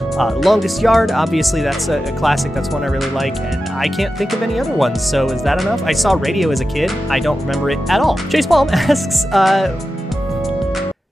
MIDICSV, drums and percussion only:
0, 0, Header, 1, 3, 480
1, 0, Start_track
1, 0, Key_signature, 3, "minor"
1, 0, Tempo, 645161
1, 1768, Time_signature, 4, 2, 24, 8
1, 8121, End_track
2, 0, Start_track
2, 0, Title_t, "Udu"
2, 222, Note_on_c, 9, 64, 90
2, 297, Note_off_c, 9, 64, 0
2, 698, Note_on_c, 9, 64, 94
2, 772, Note_off_c, 9, 64, 0
2, 1049, Note_on_c, 9, 64, 83
2, 1123, Note_off_c, 9, 64, 0
2, 2145, Note_on_c, 9, 64, 87
2, 2219, Note_off_c, 9, 64, 0
2, 2618, Note_on_c, 9, 64, 109
2, 2692, Note_off_c, 9, 64, 0
2, 4065, Note_on_c, 9, 64, 92
2, 4139, Note_off_c, 9, 64, 0
2, 4548, Note_on_c, 9, 64, 100
2, 4622, Note_off_c, 9, 64, 0
2, 4885, Note_on_c, 9, 64, 92
2, 4960, Note_off_c, 9, 64, 0
2, 5978, Note_on_c, 9, 64, 98
2, 6053, Note_off_c, 9, 64, 0
2, 6461, Note_on_c, 9, 64, 104
2, 6535, Note_off_c, 9, 64, 0
2, 7902, Note_on_c, 9, 64, 100
2, 7976, Note_off_c, 9, 64, 0
2, 8121, End_track
3, 0, Start_track
3, 0, Title_t, "Drums"
3, 88, Note_on_c, 9, 69, 77
3, 163, Note_off_c, 9, 69, 0
3, 221, Note_on_c, 9, 36, 98
3, 222, Note_on_c, 9, 69, 31
3, 295, Note_off_c, 9, 36, 0
3, 297, Note_off_c, 9, 69, 0
3, 326, Note_on_c, 9, 39, 94
3, 326, Note_on_c, 9, 42, 67
3, 331, Note_on_c, 9, 69, 43
3, 401, Note_off_c, 9, 39, 0
3, 401, Note_off_c, 9, 42, 0
3, 405, Note_off_c, 9, 69, 0
3, 461, Note_on_c, 9, 42, 49
3, 466, Note_on_c, 9, 69, 23
3, 535, Note_off_c, 9, 42, 0
3, 540, Note_off_c, 9, 69, 0
3, 566, Note_on_c, 9, 45, 78
3, 571, Note_on_c, 9, 69, 73
3, 641, Note_off_c, 9, 45, 0
3, 645, Note_off_c, 9, 69, 0
3, 702, Note_on_c, 9, 42, 44
3, 706, Note_on_c, 9, 69, 32
3, 776, Note_off_c, 9, 42, 0
3, 781, Note_off_c, 9, 69, 0
3, 808, Note_on_c, 9, 42, 69
3, 812, Note_on_c, 9, 69, 42
3, 882, Note_off_c, 9, 42, 0
3, 886, Note_off_c, 9, 69, 0
3, 941, Note_on_c, 9, 42, 34
3, 945, Note_on_c, 9, 69, 22
3, 1015, Note_off_c, 9, 42, 0
3, 1020, Note_off_c, 9, 69, 0
3, 1048, Note_on_c, 9, 36, 96
3, 1052, Note_on_c, 9, 69, 72
3, 1122, Note_off_c, 9, 36, 0
3, 1126, Note_off_c, 9, 69, 0
3, 1183, Note_on_c, 9, 45, 76
3, 1188, Note_on_c, 9, 69, 34
3, 1258, Note_off_c, 9, 45, 0
3, 1262, Note_off_c, 9, 69, 0
3, 1289, Note_on_c, 9, 39, 98
3, 1289, Note_on_c, 9, 42, 67
3, 1293, Note_on_c, 9, 69, 42
3, 1363, Note_off_c, 9, 39, 0
3, 1363, Note_off_c, 9, 42, 0
3, 1368, Note_off_c, 9, 69, 0
3, 1427, Note_on_c, 9, 69, 23
3, 1501, Note_off_c, 9, 69, 0
3, 1531, Note_on_c, 9, 69, 74
3, 1606, Note_off_c, 9, 69, 0
3, 1667, Note_on_c, 9, 69, 32
3, 1741, Note_off_c, 9, 69, 0
3, 1769, Note_on_c, 9, 42, 66
3, 1769, Note_on_c, 9, 45, 70
3, 1774, Note_on_c, 9, 69, 42
3, 1844, Note_off_c, 9, 42, 0
3, 1844, Note_off_c, 9, 45, 0
3, 1848, Note_off_c, 9, 69, 0
3, 1907, Note_on_c, 9, 69, 24
3, 1981, Note_off_c, 9, 69, 0
3, 2013, Note_on_c, 9, 69, 85
3, 2088, Note_off_c, 9, 69, 0
3, 2141, Note_on_c, 9, 36, 102
3, 2147, Note_on_c, 9, 69, 30
3, 2216, Note_off_c, 9, 36, 0
3, 2221, Note_off_c, 9, 69, 0
3, 2248, Note_on_c, 9, 39, 109
3, 2248, Note_on_c, 9, 42, 68
3, 2253, Note_on_c, 9, 69, 45
3, 2323, Note_off_c, 9, 39, 0
3, 2323, Note_off_c, 9, 42, 0
3, 2327, Note_off_c, 9, 69, 0
3, 2382, Note_on_c, 9, 42, 47
3, 2382, Note_on_c, 9, 45, 78
3, 2386, Note_on_c, 9, 69, 25
3, 2456, Note_off_c, 9, 42, 0
3, 2456, Note_off_c, 9, 45, 0
3, 2460, Note_off_c, 9, 69, 0
3, 2492, Note_on_c, 9, 69, 79
3, 2566, Note_off_c, 9, 69, 0
3, 2621, Note_on_c, 9, 42, 41
3, 2625, Note_on_c, 9, 69, 34
3, 2695, Note_off_c, 9, 42, 0
3, 2700, Note_off_c, 9, 69, 0
3, 2725, Note_on_c, 9, 42, 64
3, 2729, Note_on_c, 9, 69, 42
3, 2799, Note_off_c, 9, 42, 0
3, 2804, Note_off_c, 9, 69, 0
3, 2859, Note_on_c, 9, 42, 31
3, 2863, Note_on_c, 9, 69, 23
3, 2933, Note_off_c, 9, 42, 0
3, 2938, Note_off_c, 9, 69, 0
3, 2967, Note_on_c, 9, 45, 74
3, 2968, Note_on_c, 9, 36, 100
3, 2972, Note_on_c, 9, 69, 74
3, 3042, Note_off_c, 9, 36, 0
3, 3042, Note_off_c, 9, 45, 0
3, 3046, Note_off_c, 9, 69, 0
3, 3101, Note_on_c, 9, 39, 34
3, 3105, Note_on_c, 9, 69, 32
3, 3175, Note_off_c, 9, 39, 0
3, 3179, Note_off_c, 9, 69, 0
3, 3206, Note_on_c, 9, 39, 97
3, 3206, Note_on_c, 9, 42, 67
3, 3211, Note_on_c, 9, 69, 46
3, 3281, Note_off_c, 9, 39, 0
3, 3281, Note_off_c, 9, 42, 0
3, 3285, Note_off_c, 9, 69, 0
3, 3341, Note_on_c, 9, 36, 65
3, 3345, Note_on_c, 9, 69, 25
3, 3415, Note_off_c, 9, 36, 0
3, 3419, Note_off_c, 9, 69, 0
3, 3449, Note_on_c, 9, 69, 81
3, 3524, Note_off_c, 9, 69, 0
3, 3579, Note_on_c, 9, 45, 76
3, 3583, Note_on_c, 9, 69, 34
3, 3653, Note_off_c, 9, 45, 0
3, 3658, Note_off_c, 9, 69, 0
3, 3686, Note_on_c, 9, 42, 61
3, 3687, Note_on_c, 9, 36, 127
3, 3690, Note_on_c, 9, 69, 48
3, 3760, Note_off_c, 9, 42, 0
3, 3762, Note_off_c, 9, 36, 0
3, 3765, Note_off_c, 9, 69, 0
3, 3824, Note_on_c, 9, 69, 23
3, 3898, Note_off_c, 9, 69, 0
3, 3931, Note_on_c, 9, 69, 80
3, 4006, Note_off_c, 9, 69, 0
3, 4060, Note_on_c, 9, 36, 108
3, 4066, Note_on_c, 9, 69, 33
3, 4134, Note_off_c, 9, 36, 0
3, 4140, Note_off_c, 9, 69, 0
3, 4167, Note_on_c, 9, 39, 104
3, 4167, Note_on_c, 9, 42, 63
3, 4167, Note_on_c, 9, 45, 73
3, 4171, Note_on_c, 9, 69, 43
3, 4241, Note_off_c, 9, 39, 0
3, 4241, Note_off_c, 9, 42, 0
3, 4241, Note_off_c, 9, 45, 0
3, 4245, Note_off_c, 9, 69, 0
3, 4302, Note_on_c, 9, 42, 46
3, 4307, Note_on_c, 9, 69, 24
3, 4377, Note_off_c, 9, 42, 0
3, 4381, Note_off_c, 9, 69, 0
3, 4409, Note_on_c, 9, 69, 85
3, 4483, Note_off_c, 9, 69, 0
3, 4539, Note_on_c, 9, 42, 43
3, 4543, Note_on_c, 9, 69, 34
3, 4613, Note_off_c, 9, 42, 0
3, 4618, Note_off_c, 9, 69, 0
3, 4648, Note_on_c, 9, 42, 59
3, 4652, Note_on_c, 9, 69, 46
3, 4722, Note_off_c, 9, 42, 0
3, 4726, Note_off_c, 9, 69, 0
3, 4779, Note_on_c, 9, 42, 31
3, 4779, Note_on_c, 9, 45, 77
3, 4783, Note_on_c, 9, 69, 23
3, 4853, Note_off_c, 9, 42, 0
3, 4853, Note_off_c, 9, 45, 0
3, 4858, Note_off_c, 9, 69, 0
3, 4887, Note_on_c, 9, 36, 105
3, 4890, Note_on_c, 9, 69, 80
3, 4962, Note_off_c, 9, 36, 0
3, 4964, Note_off_c, 9, 69, 0
3, 5022, Note_on_c, 9, 69, 35
3, 5096, Note_off_c, 9, 69, 0
3, 5127, Note_on_c, 9, 39, 100
3, 5127, Note_on_c, 9, 42, 64
3, 5131, Note_on_c, 9, 69, 45
3, 5201, Note_off_c, 9, 39, 0
3, 5201, Note_off_c, 9, 42, 0
3, 5206, Note_off_c, 9, 69, 0
3, 5265, Note_on_c, 9, 69, 25
3, 5339, Note_off_c, 9, 69, 0
3, 5364, Note_on_c, 9, 45, 76
3, 5369, Note_on_c, 9, 69, 79
3, 5439, Note_off_c, 9, 45, 0
3, 5443, Note_off_c, 9, 69, 0
3, 5503, Note_on_c, 9, 69, 34
3, 5577, Note_off_c, 9, 69, 0
3, 5606, Note_on_c, 9, 42, 64
3, 5610, Note_on_c, 9, 69, 45
3, 5680, Note_off_c, 9, 42, 0
3, 5685, Note_off_c, 9, 69, 0
3, 5745, Note_on_c, 9, 69, 23
3, 5819, Note_off_c, 9, 69, 0
3, 5851, Note_on_c, 9, 69, 83
3, 5926, Note_off_c, 9, 69, 0
3, 5980, Note_on_c, 9, 36, 110
3, 5981, Note_on_c, 9, 42, 27
3, 5981, Note_on_c, 9, 45, 71
3, 5985, Note_on_c, 9, 69, 31
3, 6054, Note_off_c, 9, 36, 0
3, 6055, Note_off_c, 9, 42, 0
3, 6055, Note_off_c, 9, 45, 0
3, 6060, Note_off_c, 9, 69, 0
3, 6088, Note_on_c, 9, 39, 98
3, 6088, Note_on_c, 9, 42, 62
3, 6092, Note_on_c, 9, 69, 43
3, 6162, Note_off_c, 9, 39, 0
3, 6162, Note_off_c, 9, 42, 0
3, 6167, Note_off_c, 9, 69, 0
3, 6221, Note_on_c, 9, 42, 44
3, 6225, Note_on_c, 9, 69, 24
3, 6295, Note_off_c, 9, 42, 0
3, 6300, Note_off_c, 9, 69, 0
3, 6332, Note_on_c, 9, 69, 83
3, 6406, Note_off_c, 9, 69, 0
3, 6462, Note_on_c, 9, 42, 39
3, 6467, Note_on_c, 9, 69, 34
3, 6536, Note_off_c, 9, 42, 0
3, 6541, Note_off_c, 9, 69, 0
3, 6567, Note_on_c, 9, 42, 56
3, 6567, Note_on_c, 9, 45, 75
3, 6572, Note_on_c, 9, 69, 44
3, 6642, Note_off_c, 9, 42, 0
3, 6642, Note_off_c, 9, 45, 0
3, 6646, Note_off_c, 9, 69, 0
3, 6699, Note_on_c, 9, 42, 29
3, 6703, Note_on_c, 9, 69, 23
3, 6773, Note_off_c, 9, 42, 0
3, 6778, Note_off_c, 9, 69, 0
3, 6806, Note_on_c, 9, 36, 95
3, 6809, Note_on_c, 9, 69, 82
3, 6881, Note_off_c, 9, 36, 0
3, 6884, Note_off_c, 9, 69, 0
3, 6939, Note_on_c, 9, 39, 30
3, 6943, Note_on_c, 9, 69, 32
3, 7013, Note_off_c, 9, 39, 0
3, 7018, Note_off_c, 9, 69, 0
3, 7046, Note_on_c, 9, 39, 90
3, 7046, Note_on_c, 9, 42, 62
3, 7050, Note_on_c, 9, 69, 44
3, 7120, Note_off_c, 9, 39, 0
3, 7120, Note_off_c, 9, 42, 0
3, 7125, Note_off_c, 9, 69, 0
3, 7179, Note_on_c, 9, 36, 57
3, 7181, Note_on_c, 9, 45, 80
3, 7186, Note_on_c, 9, 69, 22
3, 7253, Note_off_c, 9, 36, 0
3, 7255, Note_off_c, 9, 45, 0
3, 7260, Note_off_c, 9, 69, 0
3, 7292, Note_on_c, 9, 69, 80
3, 7366, Note_off_c, 9, 69, 0
3, 7425, Note_on_c, 9, 69, 32
3, 7499, Note_off_c, 9, 69, 0
3, 7526, Note_on_c, 9, 36, 125
3, 7528, Note_on_c, 9, 42, 63
3, 7532, Note_on_c, 9, 69, 44
3, 7600, Note_off_c, 9, 36, 0
3, 7602, Note_off_c, 9, 42, 0
3, 7607, Note_off_c, 9, 69, 0
3, 7658, Note_on_c, 9, 45, 78
3, 7663, Note_on_c, 9, 69, 22
3, 7733, Note_off_c, 9, 45, 0
3, 7737, Note_off_c, 9, 69, 0
3, 7771, Note_on_c, 9, 69, 84
3, 7845, Note_off_c, 9, 69, 0
3, 7900, Note_on_c, 9, 36, 111
3, 7903, Note_on_c, 9, 69, 31
3, 7974, Note_off_c, 9, 36, 0
3, 7978, Note_off_c, 9, 69, 0
3, 8006, Note_on_c, 9, 39, 93
3, 8006, Note_on_c, 9, 42, 61
3, 8010, Note_on_c, 9, 69, 44
3, 8080, Note_off_c, 9, 39, 0
3, 8080, Note_off_c, 9, 42, 0
3, 8085, Note_off_c, 9, 69, 0
3, 8121, End_track
0, 0, End_of_file